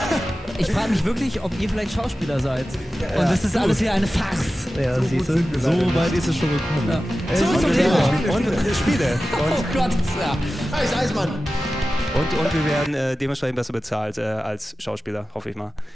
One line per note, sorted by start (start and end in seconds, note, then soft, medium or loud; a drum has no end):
0.09 0.26 F#1 medium
0.09 0.27 F#2 medium
0.09 0.27 C#3 medium
0.09 0.27 F#3 loud
0.09 snare loud
0.29 0.45 F1 medium
0.29 kick loud
0.29 open hi-hat medium
0.47 0.63 F1 medium
0.47 snare loud
0.55 kick medium
0.63 0.80 F1 medium
0.63 kick medium
0.63 open hi-hat medium
0.81 0.98 A#1 medium
0.81 snare loud
0.99 1.15 A#1 medium
0.99 kick loud
0.99 open hi-hat medium
1.17 1.33 A#1 medium
1.17 snare loud
1.34 1.50 A#1 medium
1.34 kick loud
1.34 open hi-hat medium
1.51 1.67 A#1 medium
1.51 snare loud
1.60 kick medium
1.68 2.01 C2 medium
1.68 kick medium
1.68 open hi-hat medium
1.86 snare loud
1.95 kick medium
2.04 2.20 C2 medium
2.04 kick medium
2.04 open hi-hat medium
2.21 2.37 C2 medium
2.21 snare loud
2.39 2.55 C2 medium
2.39 kick loud
2.39 open hi-hat medium
2.57 2.72 C2 medium
2.57 snare loud
2.74 2.90 C2 medium
2.74 kick loud
2.74 open hi-hat medium
2.91 3.07 G2 medium
2.91 snare loud
3.00 kick medium
3.09 3.25 F1 medium
3.09 kick medium
3.09 open hi-hat medium
3.27 3.43 F1 medium
3.27 snare loud
3.35 kick medium
3.44 3.60 F1 medium
3.44 kick medium
3.44 open hi-hat medium
3.62 3.78 A#1 medium
3.62 snare loud
3.79 3.95 A#1 medium
3.79 kick loud
3.79 open hi-hat medium
3.96 4.12 A#1 medium
3.96 snare loud
4.14 4.30 A#1 medium
4.14 kick loud
4.14 open hi-hat medium
4.32 4.48 A#1 medium
4.32 snare loud
4.40 kick medium
4.49 4.81 C2 medium
4.49 kick medium
4.49 open hi-hat soft
4.67 snare loud
4.75 kick medium
4.83 5.00 C2 medium
4.83 kick medium
4.83 open hi-hat medium
5.02 5.18 C2 medium
5.02 snare loud
5.19 5.35 C2 medium
5.19 kick loud
5.19 open hi-hat medium
5.37 5.53 C2 medium
5.37 snare medium
5.54 5.70 C2 medium
5.54 kick loud
5.54 open hi-hat medium
5.71 5.87 A#1 medium
5.71 snare loud
5.80 kick medium
5.88 6.05 F1 medium
5.88 6.04 F2 medium
5.88 6.05 C3 medium
5.88 6.06 F3 medium
5.88 kick medium
5.88 open hi-hat medium
6.05 6.23 F1 medium
6.05 6.21 F2 medium
6.05 6.22 C3 medium
6.05 snare loud
6.15 kick medium
6.23 6.40 A1 medium
6.23 6.39 F2 medium
6.23 6.39 C3 medium
6.23 kick medium
6.23 open hi-hat medium
6.40 6.56 A#1 medium
6.40 6.56 A#2 medium
6.40 6.57 F3 medium
6.40 6.57 A#3 loud
6.40 snare loud
6.57 6.75 A#1 medium
6.57 6.73 A#2 medium
6.57 6.73 F3 medium
6.57 6.75 A#3 medium
6.57 kick loud
6.57 open hi-hat medium
6.74 6.92 A#1 medium
6.74 6.91 A#2 medium
6.74 6.91 F3 medium
6.74 snare loud
6.92 7.10 A#1 medium
6.92 7.08 A#2 medium
6.92 7.09 F3 medium
6.92 kick loud
6.92 open hi-hat medium
7.10 7.27 A#1 medium
7.10 7.26 A#2 medium
7.10 7.26 F3 medium
7.10 snare loud
7.20 kick medium
7.28 7.60 C2 medium
7.28 7.45 C3 medium
7.28 7.45 G3 medium
7.28 7.45 C4 medium
7.28 kick medium
7.28 open hi-hat medium
7.45 7.62 C3 medium
7.45 7.62 G3 medium
7.45 snare loud
7.55 kick medium
7.63 7.79 C2 medium
7.63 7.79 C3 medium
7.63 7.80 G3 medium
7.63 kick medium
7.63 open hi-hat medium
7.80 7.97 C2 medium
7.80 7.97 C3 medium
7.80 7.97 G3 medium
7.80 snare loud
7.99 8.15 C2 medium
7.99 8.15 C3 medium
7.99 8.16 G3 loud
7.99 8.16 C4 loud
7.99 kick loud
7.99 open hi-hat medium
8.17 8.33 C2 medium
8.17 8.32 C3 medium
8.17 8.32 G3 medium
8.17 snare loud
8.34 8.50 C2 medium
8.34 8.49 C3 medium
8.34 8.50 G3 medium
8.34 kick loud
8.34 open hi-hat medium
8.52 8.68 D#2 medium
8.52 8.67 C3 medium
8.52 8.68 G3 medium
8.52 snare loud
8.61 kick medium
8.69 8.85 F1 medium
8.69 8.85 F2 medium
8.69 8.85 C3 medium
8.69 8.86 F3 loud
8.69 kick medium
8.69 open hi-hat medium
8.86 9.02 F1 medium
8.86 9.02 F2 medium
8.86 9.02 C3 medium
8.86 snare loud
8.96 kick medium
9.04 9.20 A1 medium
9.04 9.19 F2 medium
9.04 9.19 C3 medium
9.04 kick loud
9.04 open hi-hat medium
9.20 9.36 A#1 medium
9.20 9.37 A#2 medium
9.20 9.37 F3 loud
9.20 9.37 A#3 loud
9.20 snare loud
9.39 9.54 A#1 medium
9.39 9.54 A#2 medium
9.39 9.54 F3 medium
9.39 9.55 A#3 medium
9.39 kick loud
9.39 open hi-hat medium
9.55 9.71 A#1 medium
9.55 9.71 A#2 medium
9.55 9.71 F3 medium
9.55 snare loud
9.72 9.89 A#1 medium
9.72 9.88 A#2 medium
9.72 9.88 F3 medium
9.72 kick loud
9.72 open hi-hat medium
9.89 10.06 F#1 medium
9.89 10.06 A#2 medium
9.89 10.06 F3 medium
9.89 snare loud
9.99 kick medium
10.08 10.40 G1 medium
10.08 10.23 G2 medium
10.08 10.23 D3 medium
10.08 10.24 G3 medium
10.08 kick medium
10.08 open hi-hat medium
10.24 10.40 G2 medium
10.24 10.40 D3 medium
10.24 snare loud
10.34 kick medium
10.41 10.59 G1 medium
10.41 10.58 G2 medium
10.41 10.58 D3 medium
10.41 kick medium
10.41 open hi-hat soft
10.59 10.75 G1 medium
10.59 10.74 G2 medium
10.59 10.75 D3 medium
10.59 snare loud
10.76 10.92 G1 medium
10.76 10.92 G2 medium
10.76 10.92 D3 loud
10.76 10.94 G3 loud
10.76 kick loud
10.76 open hi-hat medium
10.93 11.10 G1 medium
10.93 11.09 G2 medium
10.93 11.09 D3 medium
10.93 snare loud
11.10 11.26 G2 medium
11.10 11.26 D3 medium
11.27 11.44 G2 medium
11.27 11.44 D3 medium
11.46 11.61 C2 medium
11.46 11.61 C3 loud
11.46 11.62 G3 loud
11.46 11.63 C4 loud
11.46 kick loud
11.46 crash loud
11.46 crash medium
11.62 11.78 C2 medium
11.62 11.78 C3 medium
11.62 11.79 G3 loud
11.62 11.79 C4 medium
11.62 snare loud
11.73 kick loud
11.79 11.96 C2 medium
11.79 11.95 C3 medium
11.79 11.96 G3 medium
11.79 11.97 C4 medium
11.79 kick loud
11.83 crash medium
11.96 12.12 C2 loud
11.96 12.14 C3 medium
11.96 12.14 G3 loud
11.96 12.15 C4 loud
12.00 snare loud
12.08 kick medium
12.15 12.31 C2 medium
12.15 12.29 C3 medium
12.15 12.31 G3 medium
12.15 12.32 C4 medium
12.15 kick loud
12.15 crash medium
12.31 12.47 C2 medium
12.31 12.49 C3 loud
12.31 12.50 G3 medium
12.31 12.52 C4 loud
12.36 snare loud
12.50 12.65 C2 medium
12.50 12.66 C3 medium
12.50 12.68 G3 loud
12.50 12.69 C4 loud
12.50 kick loud
12.50 crash medium
12.67 12.82 C2 medium
12.67 12.83 C3 medium
12.67 12.84 G3 medium
12.67 12.86 C4 loud
12.67 snare loud